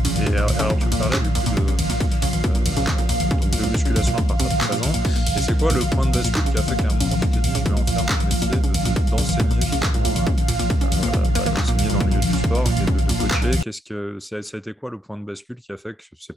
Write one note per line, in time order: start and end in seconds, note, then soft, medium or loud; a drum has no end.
0.00 5.04 A#2 medium
0.00 5.04 F3 medium
0.00 13.63 F5 medium
0.05 0.15 A#1 medium
0.05 0.08 C#3 medium
0.05 open hi-hat loud
0.05 ride medium
0.16 0.26 A#1 medium
0.16 closed hi-hat medium
0.16 mid tom loud
0.27 0.32 A#2 medium
0.27 kick loud
0.27 closed hi-hat medium
0.38 0.45 A#2 medium
0.38 closed hi-hat medium
0.48 0.59 A#1 loud
0.48 open hi-hat loud
0.48 mid tom medium
0.48 ride medium
0.59 0.70 A#1 medium
0.59 0.62 C#3 medium
0.59 closed hi-hat medium
0.70 kick loud
0.70 closed hi-hat medium
0.70 mid tom loud
0.81 0.86 A#2 medium
0.81 closed hi-hat medium
0.92 1.02 A#1 loud
0.92 0.99 A#2 medium
0.92 open hi-hat loud
0.92 ride medium
1.03 1.13 A#1 medium
1.03 closed hi-hat medium
1.03 mid tom medium
1.13 1.17 C#3 medium
1.13 kick loud
1.13 clap loud
1.13 open hi-hat medium
1.24 closed hi-hat medium
1.24 mid tom loud
1.35 1.46 A#1 loud
1.35 1.40 A#2 medium
1.35 open hi-hat loud
1.35 ride medium
1.46 1.57 A#1 medium
1.46 1.54 A#2 medium
1.46 closed hi-hat medium
1.57 kick loud
1.57 closed hi-hat medium
1.57 mid tom medium
1.68 1.71 C#3 medium
1.68 closed hi-hat medium
1.79 1.89 A#1 loud
1.79 open hi-hat loud
1.79 mid tom loud
1.79 ride medium
1.90 2.00 A#1 medium
1.90 1.95 A#2 medium
1.90 closed hi-hat medium
2.00 2.08 A#2 medium
2.00 kick loud
2.00 closed hi-hat medium
2.11 closed hi-hat medium
2.11 mid tom medium
2.22 2.33 A#1 loud
2.22 2.25 C#3 medium
2.22 open hi-hat loud
2.22 ride medium
2.33 2.44 A#1 medium
2.33 closed hi-hat medium
2.33 mid tom medium
2.44 2.49 A#2 medium
2.44 kick loud
2.44 closed hi-hat medium
2.55 2.62 A#2 medium
2.55 closed hi-hat medium
2.66 2.76 A#1 loud
2.66 open hi-hat loud
2.66 mid tom medium
2.66 ride medium
2.77 2.87 A#1 medium
2.77 2.80 C#3 medium
2.77 closed hi-hat medium
2.87 kick loud
2.87 clap loud
2.87 closed hi-hat medium
2.87 mid tom loud
2.98 3.03 A#2 medium
2.98 closed hi-hat medium
3.09 3.20 A#1 loud
3.09 3.17 A#2 medium
3.09 open hi-hat loud
3.09 ride medium
3.20 3.31 A#1 medium
3.20 closed hi-hat medium
3.20 mid tom medium
3.31 3.34 C#3 medium
3.31 kick loud
3.31 closed hi-hat medium
3.42 closed hi-hat medium
3.42 mid tom medium
3.53 3.63 A#1 loud
3.53 3.58 A#2 medium
3.53 open hi-hat loud
3.53 ride medium
3.64 3.74 A#1 medium
3.64 3.71 A#2 medium
3.64 closed hi-hat medium
3.74 kick loud
3.74 closed hi-hat medium
3.74 mid tom medium
3.85 3.88 C#3 medium
3.85 closed hi-hat medium
3.96 4.07 A#1 loud
3.96 kick medium
3.96 open hi-hat loud
3.96 mid tom medium
3.96 ride medium
4.07 4.18 A#1 medium
4.07 4.12 A#2 medium
4.07 closed hi-hat medium
4.18 4.26 A#2 medium
4.18 kick loud
4.18 closed hi-hat medium
4.29 closed hi-hat medium
4.29 mid tom medium
4.40 4.50 A#1 loud
4.40 4.43 C3 loud
4.40 open hi-hat loud
4.40 ride medium
4.51 4.61 A#1 medium
4.51 closed hi-hat medium
4.51 mid tom medium
4.61 4.64 A#2 medium
4.61 clap loud
4.61 open hi-hat medium
4.72 4.77 A#2 medium
4.72 closed hi-hat medium
4.83 4.93 A#1 loud
4.83 open hi-hat loud
4.83 mid tom medium
4.83 ride medium
4.94 5.05 A#1 medium
4.94 4.99 A#2 medium
4.94 closed hi-hat medium
5.05 5.10 A#2 medium
5.05 13.63 A#2 medium
5.05 13.63 F3 medium
5.05 kick loud
5.05 closed hi-hat medium
5.05 crash medium
5.16 5.23 A#2 medium
5.16 closed hi-hat medium
5.26 5.37 A#1 loud
5.26 open hi-hat loud
5.26 mid tom medium
5.26 ride medium
5.38 5.48 A#1 medium
5.38 5.41 C#3 medium
5.38 closed hi-hat medium
5.48 kick loud
5.48 closed hi-hat medium
5.48 mid tom medium
5.59 5.64 A#2 medium
5.59 closed hi-hat medium
5.70 5.80 A#1 loud
5.70 5.78 A#2 medium
5.70 open hi-hat loud
5.70 ride medium
5.81 5.92 A#1 medium
5.81 closed hi-hat medium
5.81 mid tom medium
5.92 5.95 C#3 medium
5.92 kick loud
5.92 closed hi-hat medium
6.03 closed hi-hat medium
6.03 mid tom medium
6.13 6.24 A#1 loud
6.13 6.19 A#2 medium
6.13 open hi-hat loud
6.13 ride medium
6.24 6.35 A#1 medium
6.24 6.32 A#2 medium
6.24 closed hi-hat medium
6.35 kick loud
6.35 clap loud
6.35 closed hi-hat medium
6.35 mid tom medium
6.46 6.49 C#3 medium
6.46 closed hi-hat medium
6.57 6.67 A#1 loud
6.57 open hi-hat loud
6.57 mid tom medium
6.57 ride medium
6.68 6.78 A#1 medium
6.68 6.73 A#2 medium
6.68 closed hi-hat medium
6.79 6.87 A#2 medium
6.79 kick loud
6.79 closed hi-hat medium
6.90 closed hi-hat medium
6.90 mid tom medium
7.00 7.11 A#1 loud
7.00 7.04 C#3 medium
7.00 open hi-hat loud
7.00 ride medium
7.11 7.22 A#1 medium
7.11 closed hi-hat medium
7.11 mid tom medium
7.22 7.27 A#2 medium
7.22 kick loud
7.22 closed hi-hat medium
7.33 7.41 A#2 medium
7.33 closed hi-hat medium
7.44 7.54 A#1 loud
7.44 open hi-hat loud
7.44 mid tom medium
7.44 ride medium
7.55 7.65 A#1 medium
7.55 7.58 C#3 medium
7.55 closed hi-hat medium
7.66 kick loud
7.66 closed hi-hat medium
7.66 mid tom medium
7.77 7.82 A#2 medium
7.77 closed hi-hat medium
7.87 7.98 A#1 loud
7.87 7.95 A#2 medium
7.87 open hi-hat loud
7.87 ride medium
7.98 8.09 A#1 medium
7.98 closed hi-hat medium
7.98 mid tom medium
8.09 8.12 C#3 medium
8.09 kick loud
8.09 clap loud
8.09 open hi-hat medium
8.20 closed hi-hat medium
8.20 mid tom medium
8.31 8.41 A#1 loud
8.31 8.36 A#2 medium
8.31 open hi-hat loud
8.31 ride medium
8.42 8.52 A#1 medium
8.42 8.49 A#2 medium
8.42 closed hi-hat medium
8.53 kick loud
8.53 closed hi-hat medium
8.53 mid tom medium
8.64 8.67 C#3 medium
8.64 closed hi-hat medium
8.74 8.85 A#1 loud
8.74 open hi-hat loud
8.74 mid tom loud
8.74 ride medium
8.85 8.96 A#1 medium
8.85 8.90 A#2 medium
8.85 closed hi-hat medium
8.96 9.04 A#2 medium
8.96 kick loud
8.96 closed hi-hat medium
9.07 closed hi-hat medium
9.07 mid tom medium
9.18 9.28 A#1 loud
9.18 9.21 C#3 medium
9.18 open hi-hat loud
9.18 ride medium
9.29 9.39 A#1 medium
9.29 closed hi-hat medium
9.29 mid tom medium
9.40 9.45 A#2 medium
9.40 kick loud
9.40 closed hi-hat medium
9.51 9.58 A#2 medium
9.51 closed hi-hat medium
9.61 9.72 A#1 loud
9.61 open hi-hat loud
9.61 mid tom medium
9.61 ride medium
9.72 9.83 A#1 medium
9.72 9.75 C#3 medium
9.72 closed hi-hat medium
9.83 kick loud
9.83 clap loud
9.83 closed hi-hat medium
9.83 mid tom medium
9.94 9.99 A#2 medium
9.94 closed hi-hat medium
10.05 10.15 A#1 loud
10.05 10.13 A#2 medium
10.05 open hi-hat loud
10.05 ride medium
10.16 10.26 A#1 medium
10.16 closed hi-hat medium
10.16 mid tom medium
10.27 10.30 C#3 medium
10.27 kick loud
10.27 closed hi-hat medium
10.38 closed hi-hat medium
10.38 mid tom medium
10.48 10.59 A#1 loud
10.48 10.53 A#2 medium
10.48 open hi-hat loud
10.48 ride medium
10.59 10.70 A#1 medium
10.59 10.67 A#2 medium
10.59 closed hi-hat medium
10.70 kick loud
10.70 closed hi-hat medium
10.70 mid tom medium
10.81 10.84 C#3 medium
10.81 closed hi-hat medium
10.92 11.02 A#1 loud
10.92 open hi-hat loud
10.92 mid tom loud
10.92 ride medium
11.03 11.13 A#1 medium
11.03 11.08 A#2 medium
11.03 closed hi-hat medium
11.13 11.21 A#2 medium
11.13 kick loud
11.13 closed hi-hat medium
11.25 closed hi-hat medium
11.25 mid tom medium
11.35 11.46 A#1 loud
11.35 11.38 A#3 loud
11.35 open hi-hat loud
11.35 ride medium
11.46 11.57 A#1 medium
11.46 11.51 A#3 medium
11.46 closed hi-hat medium
11.46 mid tom loud
11.57 11.60 A#2 medium
11.57 kick loud
11.57 clap loud
11.57 open hi-hat medium
11.68 11.71 A#2 loud
11.68 closed hi-hat medium
11.79 11.89 A#1 loud
11.79 open hi-hat loud
11.79 mid tom medium
11.79 ride medium
11.90 12.00 A#1 medium
11.90 11.97 A#2 medium
11.90 closed hi-hat medium
12.00 12.06 A#2 medium
12.00 kick loud
12.00 closed hi-hat medium
12.11 12.19 A#2 medium
12.11 closed hi-hat medium
12.22 12.33 A#1 loud
12.22 open hi-hat loud
12.22 mid tom medium
12.22 ride medium
12.33 12.44 A#1 medium
12.33 12.36 C#3 medium
12.33 closed hi-hat medium
12.44 kick loud
12.44 closed hi-hat medium
12.44 mid tom loud
12.55 12.60 A#2 medium
12.55 closed hi-hat medium
12.66 12.76 A#1 loud
12.66 12.73 A#2 medium
12.66 open hi-hat loud
12.66 ride medium
12.77 12.87 A#1 medium
12.77 closed hi-hat medium
12.77 mid tom medium
12.87 12.90 C#3 medium
12.87 kick loud
12.87 closed hi-hat medium
12.99 closed hi-hat medium
12.99 mid tom medium
13.09 13.20 A#1 loud
13.09 13.14 A#2 medium
13.09 open hi-hat loud
13.09 ride medium
13.20 13.31 A#1 medium
13.20 13.28 A#2 medium
13.20 closed hi-hat medium
13.31 kick loud
13.31 clap loud
13.31 closed hi-hat medium
13.31 mid tom medium
13.42 13.45 C#3 medium
13.42 closed hi-hat medium
13.53 13.63 A#1 loud
13.53 open hi-hat loud
13.53 mid tom loud
13.53 ride medium